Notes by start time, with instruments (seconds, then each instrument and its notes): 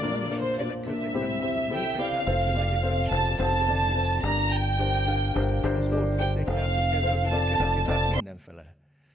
Already playing: violin section D5
0.02 felt piano A#1 A#2 A#3 D4 F4 A#4
0.30 felt piano A#3 D4 F4 A#4
0.41 violin section C5
0.58 felt piano A#3 D4 F4 C5, violin section D5
0.86 felt piano A#3 D4 F4 A#4, violin section E5
1.14 felt piano C2 C3 C4 E4 G4 C5
1.42 felt piano C4 E4 G4 C5
1.70 felt piano C4 E4 G4 A4 E5, violin section G5
1.98 felt piano C4 E4 G4 D5, violin section F5
2.26 fingered electric bass F1, felt piano C4 F4 A4 C5
2.54 felt piano C4 F4 A4 D5
2.83 felt piano C4 F4 A4 C5
3.11 fingered electric bass F1, felt piano C4 F4 A4 C5, violin section A5
3.39 fingered electric bass F1, felt piano C4 F4 A4 C5, violin section A5
3.68 felt piano C4 F4 A4 D5
3.95 felt piano C4 F4 A4 C5
4.23 fingered electric bass G1, felt piano G2 D4 G4 A#4 D5, violin section A#5
4.52 violin section G5
4.79 felt piano D4 G4 A#4 C5
5.06 felt piano D4 G4 A#4 F5
5.35 fingered electric bass G1, felt piano D4 G4 A#4 C5
5.63 fingered electric bass G1, felt piano D4 G4 A#4 C5
5.91 felt piano D4 G4 A#4 D5
6.19 felt piano D4 G4 A#4 C5, violin section G5
6.47 fingered electric bass F1, felt piano C4 F4 A4 C5, violin section F5
7.03 felt piano C4 F4 A4 C5
7.31 felt piano C4 F4 A4 D5, violin section A5
7.59 fingered electric bass F1, felt piano C4 F4 A4 D5
7.87 fingered electric bass F1, felt piano C4 F4 A4 D5, violin section A5
8.16 felt piano C4 F4 A4 D5, violin section C6